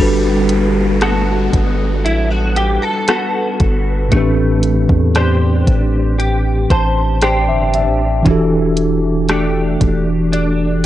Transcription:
0.00 1.49 G1 loud
0.00 4.06 G3 medium
0.00 4.11 G3 medium
0.00 0.38 D4 medium
0.00 4.07 D4 medium
0.00 4.08 F#4 medium
0.00 4.09 A4 medium
0.00 4.10 B4 medium
0.00 downlifter medium
0.49 closed hi-hat medium
1.01 3.08 B3 medium
1.01 2.04 F#4 medium
1.01 2.56 A4 medium
1.01 cross-stick loud
1.01 closed hi-hat medium
1.53 2.06 G1 medium
1.53 kick medium
1.53 closed hi-hat medium
2.05 2.79 A1 medium
2.05 2.31 E4 medium
2.05 closed hi-hat medium
2.31 3.07 F#4 medium
2.56 2.82 G4 medium
2.56 closed hi-hat medium
2.82 3.08 A4 medium
3.08 5.15 B3 medium
3.08 4.22 F#4 medium
3.08 5.16 A4 medium
3.08 cross-stick loud
3.08 closed hi-hat medium
3.60 4.10 G1 loud
3.60 kick medium
3.60 closed hi-hat medium
4.09 4.86 A1 loud
4.09 8.20 A2 medium
4.09 8.21 E3 medium
4.09 8.25 A3 medium
4.09 4.18 B3 medium
4.09 kick loud
4.09 closed hi-hat medium
4.14 8.22 D4 medium
4.14 8.23 G4 medium
4.14 8.24 B4 medium
4.18 8.25 C4 medium
4.63 closed hi-hat medium
4.89 5.64 E2 loud
4.89 kick medium
5.15 7.22 D4 medium
5.15 6.18 G4 medium
5.15 6.69 C5 medium
5.15 cross-stick loud
5.15 closed hi-hat medium
5.67 6.66 A1 loud
5.67 kick medium
5.67 closed hi-hat medium
6.19 7.22 G4 medium
6.19 closed hi-hat medium
6.70 7.50 A1 loud
6.70 7.22 C5 medium
6.70 7.19 A5 medium
6.70 kick loud
6.70 closed hi-hat medium
7.21 9.29 D4 medium
7.21 9.30 G4 medium
7.21 8.36 C5 medium
7.21 7.47 G5 medium
7.21 cross-stick loud
7.21 closed hi-hat medium
7.48 7.88 G1 loud
7.48 7.72 E5 medium
7.74 8.23 E5 medium
7.74 closed hi-hat medium
7.87 8.24 A1 loud
8.22 9.77 E1 loud
8.22 10.86 E3 medium
8.22 10.86 D4 medium
8.22 kick loud
8.22 closed hi-hat medium
8.27 10.86 F#4 medium
8.27 10.86 G4 medium
8.31 10.86 A4 medium
8.77 closed hi-hat medium
9.29 10.86 A3 medium
9.29 10.32 D4 medium
9.29 10.84 G4 medium
9.29 cross-stick loud
9.29 closed hi-hat medium
9.81 10.86 E1 loud
9.81 kick medium
9.81 closed hi-hat medium
10.32 10.86 D4 medium
10.32 closed hi-hat medium

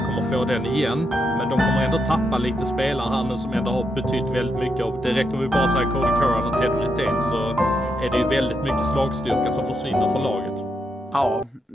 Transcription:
0.00 0.45 G2 medium
0.00 0.17 A#3 medium
0.00 0.65 G4 medium
0.00 1.09 A5 medium
0.00 1.64 A#5 medium
0.00 1.12 A6 loud
0.00 1.63 A#6 medium
0.17 0.94 A#3 medium
0.65 1.42 G4 soft
1.11 1.61 A#3 medium
1.11 1.57 G5 medium
1.11 1.60 G6 medium
1.58 3.49 C2 medium
1.58 4.99 A5 medium
1.58 4.99 F#6 medium
1.58 5.02 A6 medium
2.10 2.87 A3 medium
2.58 3.35 F#4 medium
3.06 3.84 A3 soft
3.55 5.48 C2 medium
4.04 4.84 C3 medium
4.55 5.33 F#4 soft
5.05 5.53 A3 medium
5.52 7.56 A#1 medium
5.52 5.99 G5 medium
5.52 5.99 D6 medium
5.52 6.03 G6 medium
6.02 6.86 A#3 soft
6.02 6.51 D5 medium
6.02 6.54 D6 medium
6.53 7.39 G4 medium
6.53 7.03 D#5 medium
6.53 7.06 D#6 medium
7.06 7.60 A#3 soft
7.06 7.56 D5 medium
7.06 7.59 D6 medium
7.58 8.67 C2 medium
7.58 8.09 C5 medium
7.58 8.09 A5 medium
7.58 8.12 C6 medium
8.12 8.66 C4 soft
8.12 8.66 D#4 soft
8.12 8.66 D#5 medium
8.12 8.69 D#6 medium
8.68 9.92 D2 soft
8.68 9.27 D5 soft
8.68 9.27 A5 medium
8.68 9.30 D6 medium
9.30 9.92 C4 soft
9.30 9.92 D4 soft
9.30 9.91 F#4 soft
9.30 9.92 F#5 medium
9.90 11.43 G2 soft
9.90 11.43 G3 soft
9.90 11.43 A#3 soft
9.90 11.43 D4 soft
9.90 11.21 F#5 medium
9.95 11.18 F#4 medium
9.95 11.18 D5 soft
11.21 11.43 G4 soft
11.21 11.43 D5 soft
11.21 11.43 G5 soft

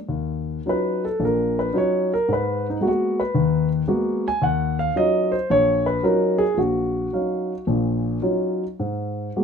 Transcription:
0.09 0.58 D#2 medium
0.66 1.05 F#3 soft
0.66 1.05 C#4 soft
0.66 1.05 D#4 soft
0.66 1.05 F4 soft
0.66 1.04 B4 medium
1.05 1.22 A4 medium
1.20 1.68 A#1 medium
1.20 1.68 A#2 medium
1.25 1.58 A#4 medium
1.59 1.76 B4 medium
1.74 2.12 F#3 medium
1.74 2.12 C#4 medium
1.74 2.12 D#4 medium
1.74 2.13 F4 medium
1.78 2.12 C#5 medium
2.14 2.30 A#4 medium
2.28 2.75 G#2 medium
2.33 2.66 B4 medium
2.70 2.85 D#4 medium
2.81 3.19 G#3 soft
2.81 3.19 A#3 soft
2.81 3.20 B3 soft
2.81 2.87 F#4 medium
2.88 3.20 F#4 medium
3.20 3.68 B4 medium
3.34 3.81 D#2 medium
3.34 3.81 D#3 medium
3.88 4.26 G#3 medium
3.88 4.26 A#3 medium
3.88 4.26 B3 medium
3.88 4.26 F#4 medium
4.28 4.43 G#5 medium
4.42 4.89 D#2 medium
4.42 4.78 F#5 medium
4.79 4.96 F5 medium
4.96 5.34 F#3 medium
4.96 5.34 C#4 medium
4.96 5.34 D#4 soft
4.96 5.34 F4 medium
4.96 5.32 D#5 medium
5.32 5.49 C5 medium
5.50 5.97 A#1 medium
5.50 5.86 C#5 loud
5.86 6.04 B4 medium
6.03 6.42 F#3 medium
6.03 6.42 C#4 medium
6.03 6.43 D#4 medium
6.03 6.43 F4 medium
6.03 6.40 A#4 medium
6.38 6.57 G#4 medium
6.54 7.06 A#1 medium
6.54 6.59 F4 soft
6.59 7.64 F#4 medium
7.13 7.52 F#3 soft
7.13 7.52 C#4 soft
7.13 7.52 D#4 soft
7.13 7.52 F5 soft
7.67 8.17 A#1 medium
7.67 8.17 A#2 medium
8.22 8.63 F#3 medium
8.22 8.63 C#4 soft
8.22 8.63 D#4 soft
8.22 8.63 F4 medium
8.79 9.29 G#2 medium
9.36 9.44 G#3 medium
9.36 9.44 A#3 soft
9.36 9.44 B3 soft
9.36 9.44 F#4 soft

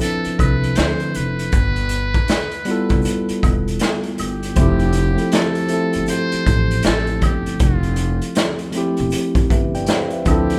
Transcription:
0.00 1.55 F3 medium
0.00 1.55 C4 medium
0.00 1.55 D4 medium
0.00 1.55 E4 medium
0.00 1.54 A4 loud
0.00 0.41 A4 loud
0.00 1.54 B4 medium
0.00 1.55 E5 medium
0.00 closed hi-hat medium
0.24 muted upright bass stroke soft
0.24 closed hi-hat soft
0.39 0.74 C2 medium
0.39 0.78 B4 medium
0.39 kick loud
0.39 closed hi-hat medium
0.39 high woodblock medium
0.39 shaker medium
0.64 closed hi-hat soft
0.75 1.18 D2 loud
0.75 1.17 C5 loud
0.75 snare loud
0.75 closed hi-hat medium
0.75 shaker medium
1.00 closed hi-hat soft
1.15 1.50 F1 medium
1.15 3.81 B4 loud
1.15 closed hi-hat medium
1.15 shaker soft
1.39 closed hi-hat soft
1.52 2.11 G1 medium
1.52 kick loud
1.52 closed hi-hat medium
1.52 shaker medium
1.76 closed hi-hat soft
1.89 closed hi-hat medium
1.89 shaker soft
2.14 kick medium
2.14 closed hi-hat soft
2.28 snare loud
2.28 closed hi-hat medium
2.28 shaker medium
2.51 closed hi-hat soft
2.65 3.66 G3 loud
2.65 3.66 B3 medium
2.65 3.67 E4 medium
2.65 closed hi-hat medium
2.65 shaker soft
2.70 3.68 F4 medium
2.70 3.69 A4 medium
2.89 3.04 F1 medium
2.89 kick medium
2.89 closed hi-hat soft
3.02 closed hi-hat medium
3.02 shaker medium
3.29 muted upright bass stroke soft
3.29 closed hi-hat soft
3.43 3.78 E1 medium
3.43 kick medium
3.43 closed hi-hat medium
3.43 high woodblock medium
3.43 shaker soft
3.68 closed hi-hat soft
3.79 snare loud
3.79 closed hi-hat medium
3.79 shaker medium
4.03 closed hi-hat soft
4.18 4.54 G1 medium
4.18 5.36 G4 medium
4.18 closed hi-hat medium
4.18 high woodblock medium
4.18 shaker soft
4.43 closed hi-hat soft
4.56 5.14 F1 loud
4.56 4.93 F3 loud
4.56 4.93 A3 loud
4.56 4.94 C4 medium
4.56 kick loud
4.56 closed hi-hat medium
4.56 shaker medium
4.60 4.95 E4 medium
4.60 4.95 G4 loud
4.79 closed hi-hat soft
4.93 closed hi-hat medium
4.93 shaker medium
5.15 5.52 F3 medium
5.15 5.52 A3 medium
5.15 5.53 C4 medium
5.15 closed hi-hat soft
5.19 5.54 E4 medium
5.19 5.54 A4 medium
5.32 6.09 A4 medium
5.32 snare loud
5.32 closed hi-hat medium
5.32 shaker medium
5.55 closed hi-hat soft
5.68 6.69 F3 medium
5.68 6.70 A3 medium
5.68 6.70 C4 medium
5.68 closed hi-hat medium
5.68 shaker medium
5.73 6.71 E4 medium
5.73 6.72 A4 medium
5.93 6.08 G1 medium
5.93 closed hi-hat soft
6.06 6.81 C5 loud
6.06 closed hi-hat medium
6.06 shaker medium
6.32 muted upright bass stroke soft
6.32 closed hi-hat soft
6.46 6.81 A1 loud
6.46 kick loud
6.46 closed hi-hat medium
6.46 shaker medium
6.71 closed hi-hat soft
6.83 7.20 A1 medium
6.83 7.26 A4 loud
6.83 snare loud
6.83 closed hi-hat medium
6.83 shaker medium
7.07 closed hi-hat soft
7.22 7.57 G1 medium
7.22 7.63 G4 medium
7.22 kick medium
7.22 closed hi-hat medium
7.22 high woodblock medium
7.22 shaker soft
7.46 closed hi-hat soft
7.60 8.18 F1 medium
7.60 8.37 F4 medium
7.60 kick loud
7.60 closed hi-hat medium
7.60 shaker medium
7.83 closed hi-hat soft
7.96 closed hi-hat medium
7.96 shaker soft
8.22 closed hi-hat soft
8.35 snare loud
8.35 closed hi-hat medium
8.35 shaker medium
8.59 closed hi-hat soft
8.72 9.73 F3 medium
8.72 9.74 A3 medium
8.72 9.74 C4 medium
8.72 closed hi-hat medium
8.72 shaker soft
8.76 9.75 E4 medium
8.76 9.76 G4 loud
8.97 9.12 E1 medium
8.97 closed hi-hat soft
9.10 closed hi-hat medium
9.10 shaker medium
9.35 muted upright bass stroke soft
9.35 kick loud
9.35 closed hi-hat medium
9.50 9.85 G1 medium
9.50 9.73 B4 medium
9.50 9.73 E5 medium
9.50 kick medium
9.50 closed hi-hat medium
9.50 shaker medium
9.75 9.88 D5 medium
9.75 9.88 G5 medium
9.75 closed hi-hat soft
9.86 10.11 C5 medium
9.86 10.11 F5 medium
9.86 snare loud
9.86 closed hi-hat medium
9.86 shaker medium
10.10 10.49 B4 medium
10.10 10.49 E5 medium
10.10 closed hi-hat soft
10.25 10.58 D2 medium
10.25 10.58 F3 medium
10.25 10.58 C4 medium
10.25 10.58 D4 medium
10.25 10.58 G4 loud
10.25 kick medium
10.25 closed hi-hat medium
10.25 high woodblock medium
10.25 shaker soft
10.30 10.58 E4 medium
10.30 10.58 A4 loud
10.50 closed hi-hat soft

